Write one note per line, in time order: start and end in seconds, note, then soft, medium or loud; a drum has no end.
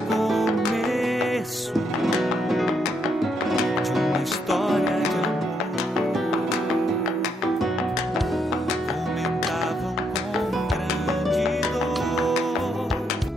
0.00 0.28 A2 medium
0.00 0.28 D3 medium
0.00 0.28 F#3 medium
0.00 0.11 A3 soft
0.00 0.10 D4 soft
0.10 0.30 A3 soft
0.10 0.29 D4 soft
0.10 0.29 F#4 soft
0.10 0.29 A4 medium
0.10 clap soft
0.29 0.65 E2 medium
0.29 0.66 B2 medium
0.29 0.66 E3 medium
0.29 1.03 E3 medium
0.29 0.66 G3 medium
0.29 0.65 B3 medium
0.29 0.64 E4 medium
0.29 0.47 G4 medium
0.48 0.53 F#4 medium
0.48 clap soft
0.53 0.67 F#4 medium
0.53 0.57 G4 medium
0.65 0.84 D#3 medium
0.65 0.82 E3 soft
0.65 0.83 G3 soft
0.65 0.84 B3 soft
0.65 0.84 E4 soft
0.65 0.85 G4 medium
0.65 clap medium
0.84 1.03 C3 medium
0.84 1.02 E3 soft
0.84 1.03 G3 soft
0.84 1.02 B3 soft
0.84 1.03 E4 soft
0.84 1.03 A4 medium
0.84 clap soft
1.03 2.11 B2 medium
1.03 1.77 B4 medium
1.03 muted nylon-string guitar stroke medium
1.20 1.40 B3 soft
1.20 1.38 B3 soft
1.20 1.39 D#4 soft
1.20 1.39 F#4 soft
1.20 clap soft
1.75 1.92 B2 medium
1.75 1.79 F#3 medium
1.75 1.79 B3 medium
1.75 1.80 D#4 medium
1.75 1.80 F#4 medium
1.75 muted nylon-string guitar stroke medium
1.80 1.83 F#3 soft
1.80 1.83 B3 soft
1.80 1.84 D#4 soft
1.80 1.85 F#4 soft
1.84 1.88 F#3 medium
1.84 1.88 B3 medium
1.84 1.88 D#4 medium
1.84 1.89 F#4 medium
1.89 1.92 F#3 medium
1.89 1.93 B3 medium
1.89 1.93 D#4 medium
1.89 1.93 F#4 medium
1.93 2.12 B2 medium
1.93 2.12 F#3 medium
1.93 2.12 B3 medium
1.93 2.12 D#4 medium
1.93 2.10 F#4 medium
1.99 2.02 F#3 medium
1.99 2.02 B3 medium
1.99 2.03 D#4 medium
1.99 2.03 F#4 medium
2.03 2.06 F#3 medium
2.03 2.07 B3 medium
2.03 2.07 D#4 medium
2.03 2.08 F#4 medium
2.07 2.11 F#3 medium
2.07 2.12 B3 medium
2.07 2.12 D#4 medium
2.07 2.12 F#4 medium
2.07 2.48 F#4 soft
2.12 2.48 B2 medium
2.12 2.48 F#3 medium
2.12 2.49 B3 medium
2.12 2.48 B3 soft
2.12 2.49 D#4 medium
2.12 2.49 F#4 medium
2.12 clap medium
2.32 clap soft
2.48 2.67 B2 medium
2.48 2.67 F#3 medium
2.48 2.68 B3 medium
2.48 2.67 D#4 medium
2.48 2.66 F#4 medium
2.48 muted nylon-string guitar stroke medium
2.67 2.85 B3 soft
2.67 2.85 D#4 medium
2.67 2.85 F#4 medium
2.67 clap soft
2.85 3.04 F#3 soft
2.85 3.04 B3 soft
2.85 3.03 D#4 soft
2.85 3.02 F#4 soft
2.85 muted nylon-string guitar stroke medium
2.85 clap medium
3.03 3.21 B3 soft
3.03 3.23 B3 soft
3.03 3.22 D#4 soft
3.03 3.22 D#4 medium
3.03 3.21 F#4 soft
3.03 3.22 F#4 medium
3.03 clap soft
3.22 3.39 B2 medium
3.22 3.30 F#3 medium
3.22 3.31 B3 medium
3.22 3.31 D#4 medium
3.22 3.31 F#4 medium
3.22 muted nylon-string guitar stroke medium
3.31 3.34 F#3 soft
3.31 3.35 B3 soft
3.31 3.36 D#4 soft
3.31 3.36 F#4 soft
3.36 3.40 F#3 medium
3.36 3.40 B3 medium
3.36 3.40 D#4 medium
3.36 3.40 F#4 medium
3.40 3.58 B2 medium
3.40 3.59 F#3 medium
3.40 3.59 B3 medium
3.40 3.58 D#4 medium
3.40 3.57 F#4 medium
3.45 3.48 F#3 medium
3.45 3.49 B3 medium
3.45 3.49 D#4 medium
3.45 3.49 F#4 medium
3.50 3.53 F#3 medium
3.50 3.53 B3 medium
3.50 3.53 D#4 medium
3.50 3.54 F#4 medium
3.54 3.57 F#3 medium
3.54 3.58 B3 medium
3.54 3.58 D#4 medium
3.54 3.58 F#4 medium
3.58 3.93 B2 medium
3.58 3.94 F#3 medium
3.58 3.94 B3 medium
3.58 3.95 B3 soft
3.58 3.94 D#4 loud
3.58 3.95 D#4 soft
3.58 3.95 F#4 soft
3.58 3.95 F#4 loud
3.58 clap medium
3.78 clap soft
3.95 4.13 B2 medium
3.95 4.13 F#3 medium
3.95 4.13 B3 medium
3.95 4.12 D#4 medium
3.95 4.11 F#4 loud
3.95 muted nylon-string guitar stroke medium
4.12 4.31 B3 soft
4.12 4.31 D#4 soft
4.12 4.31 F#4 medium
4.12 clap soft
4.31 4.50 F#3 soft
4.31 4.50 B3 soft
4.31 4.50 D#4 soft
4.31 4.49 F#4 soft
4.31 muted nylon-string guitar stroke medium
4.31 clap medium
4.49 4.68 B3 medium
4.49 4.69 B3 soft
4.49 4.68 D#4 medium
4.49 4.69 D#4 soft
4.49 4.68 F#4 medium
4.49 4.68 F#4 soft
4.49 clap soft
4.68 5.04 D3 medium
4.68 5.03 F#3 medium
4.68 5.04 A3 medium
4.68 5.05 D4 medium
4.68 5.05 F#4 loud
4.68 muted nylon-string guitar stroke medium
4.87 4.96 A3 soft
4.87 4.96 D4 soft
4.87 4.96 F#4 soft
4.96 4.99 D3 soft
4.96 5.00 A3 soft
4.96 5.00 D4 soft
4.96 5.01 F#4 soft
5.00 5.04 D3 medium
5.00 5.05 A3 medium
5.00 5.05 D4 medium
5.00 5.05 F#4 medium
5.05 5.40 D3 medium
5.05 5.23 F#3 medium
5.05 5.23 A3 medium
5.05 5.41 A3 medium
5.05 5.23 D4 medium
5.05 5.41 D4 medium
5.05 5.42 F#4 medium
5.05 5.22 F#4 medium
5.05 clap medium
5.23 5.40 A3 medium
5.23 5.40 D4 medium
5.23 5.41 F#4 medium
5.23 clap soft
5.41 5.77 D3 medium
5.41 5.78 A3 medium
5.41 5.78 D4 medium
5.41 5.78 F#4 medium
5.41 muted nylon-string guitar stroke medium
5.60 clap soft
5.78 muted nylon-string guitar stroke medium
5.78 clap medium
5.96 6.14 A3 medium
5.96 6.15 A3 soft
5.96 6.14 D4 medium
5.96 6.15 D4 soft
5.96 6.14 F#4 medium
5.96 6.14 F#4 soft
6.14 6.49 E3 medium
6.14 6.50 B3 medium
6.14 6.50 E4 medium
6.14 6.51 G4 medium
6.14 muted nylon-string guitar stroke medium
6.32 6.36 E3 soft
6.32 6.37 G3 soft
6.32 6.37 B3 soft
6.32 6.37 E4 soft
6.32 clap soft
6.37 6.40 B2 soft
6.37 6.41 E3 soft
6.37 6.41 G3 soft
6.37 6.41 B3 soft
6.37 6.42 E4 soft
6.42 6.45 B2 soft
6.42 6.45 E3 medium
6.42 6.46 G3 medium
6.42 6.46 B3 medium
6.42 6.46 E4 medium
6.46 6.50 B2 medium
6.46 6.50 E3 medium
6.46 6.50 G3 medium
6.46 6.51 B3 medium
6.46 6.51 E4 medium
6.50 6.86 E2 medium
6.50 6.87 B2 medium
6.50 6.69 E3 medium
6.50 6.87 E3 medium
6.50 6.87 G3 medium
6.50 6.69 B3 medium
6.50 6.88 B3 medium
6.50 6.69 E4 medium
6.50 6.88 E4 medium
6.50 6.68 G4 medium
6.50 clap medium
6.69 6.87 B3 medium
6.69 6.88 E4 medium
6.69 6.87 G4 medium
6.69 clap soft
6.87 7.24 E2 medium
6.87 7.24 B2 medium
6.87 7.24 E3 medium
6.87 7.24 G3 medium
6.87 7.25 B3 medium
6.87 7.25 E4 medium
6.87 muted nylon-string guitar stroke medium
7.06 clap soft
7.25 muted nylon-string guitar stroke soft
7.25 clap medium
7.42 7.60 E3 soft
7.42 7.61 G3 soft
7.42 7.60 B3 soft
7.42 7.61 B3 soft
7.42 7.61 E4 soft
7.42 7.61 E4 medium
7.42 7.60 G4 medium
7.42 clap soft
7.60 7.78 B2 medium
7.60 9.05 B2 medium
7.60 7.79 F#3 medium
7.60 9.48 F#3 soft
7.60 7.79 B3 medium
7.60 7.80 B3 soft
7.60 7.79 D#4 medium
7.60 8.52 F#4 loud
7.60 7.78 F#4 medium
7.79 8.52 B3 soft
7.79 7.96 B3 soft
7.79 7.97 D#4 soft
7.79 7.97 F#4 soft
7.79 clap soft
7.97 8.15 F#3 soft
7.97 8.15 B3 soft
7.97 8.15 D#4 soft
7.97 8.14 F#4 medium
7.97 clap medium
8.14 8.33 B3 soft
8.14 8.33 D#4 soft
8.14 8.31 E4 medium
8.14 8.33 F#4 soft
8.14 clap soft
8.32 9.06 D#4 medium
8.32 muted nylon-string guitar stroke medium
8.52 8.89 B3 soft
8.52 9.07 B3 soft
8.52 9.07 D#4 soft
8.52 9.09 F#4 soft
8.52 clap soft
8.68 9.04 F#4 medium
8.68 clap medium
8.89 9.06 B3 soft
8.89 clap soft
9.06 9.25 B2 medium
9.06 10.52 B2 medium
9.06 9.25 F#3 medium
9.06 9.25 B3 medium
9.06 9.25 D#4 medium
9.06 9.52 F#4 medium
9.06 9.24 F#4 medium
9.25 10.52 B3 soft
9.25 9.43 B3 soft
9.25 9.44 D#4 soft
9.25 9.43 F#4 soft
9.25 clap soft
9.43 9.62 F#3 soft
9.43 9.62 B3 soft
9.43 9.62 D#4 soft
9.43 9.61 F#4 medium
9.43 9.54 G4 medium
9.43 clap medium
9.53 9.69 F#4 medium
9.62 9.80 B3 soft
9.62 9.80 D#4 soft
9.62 9.72 E4 medium
9.62 9.80 F#4 soft
9.62 clap soft
9.71 10.17 F#4 medium
9.81 muted nylon-string guitar stroke medium
9.98 10.54 B3 soft
9.98 10.53 D#4 soft
9.98 10.53 F#4 soft
9.98 clap soft
10.16 clap medium
10.35 10.52 A4 medium
10.35 clap soft
10.53 10.89 D3 medium
10.53 11.98 D3 medium
10.53 10.90 A3 medium
10.53 10.89 D4 medium
10.53 10.88 F#4 medium
10.53 11.07 B4 medium
10.72 clap soft
10.89 11.26 A3 soft
10.89 11.26 D4 soft
10.89 11.26 F#4 soft
10.89 clap medium
11.08 11.25 C#5 loud
11.08 clap soft
11.25 11.62 D5 loud
11.25 muted nylon-string guitar stroke medium
11.46 clap soft
11.62 11.80 D3 soft
11.62 11.81 A3 soft
11.62 11.81 D4 soft
11.62 11.80 F#4 medium
11.62 11.99 B4 medium
11.62 clap medium
11.81 12.00 A3 soft
11.81 12.00 D4 soft
11.81 11.99 F#4 soft
11.81 clap soft
11.99 12.36 E2 medium
11.99 12.36 B2 medium
11.99 13.29 E3 medium
11.99 12.36 E3 medium
11.99 12.36 G3 medium
11.99 12.36 B3 medium
11.99 12.35 E4 medium
11.99 12.91 B4 medium
12.18 12.73 G4 soft
12.18 clap soft
12.36 12.72 E3 soft
12.36 12.73 G3 soft
12.36 12.73 B3 soft
12.36 12.72 E4 soft
12.36 clap medium
12.55 clap soft
12.73 13.26 G4 soft
12.73 muted nylon-string guitar stroke medium
12.92 13.29 B4 soft
12.92 clap soft
13.09 13.27 E3 soft
13.09 13.28 G3 soft
13.09 13.27 B3 soft
13.09 13.26 E4 soft
13.09 clap medium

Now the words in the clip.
começo história de amor? Comentavam com grande dor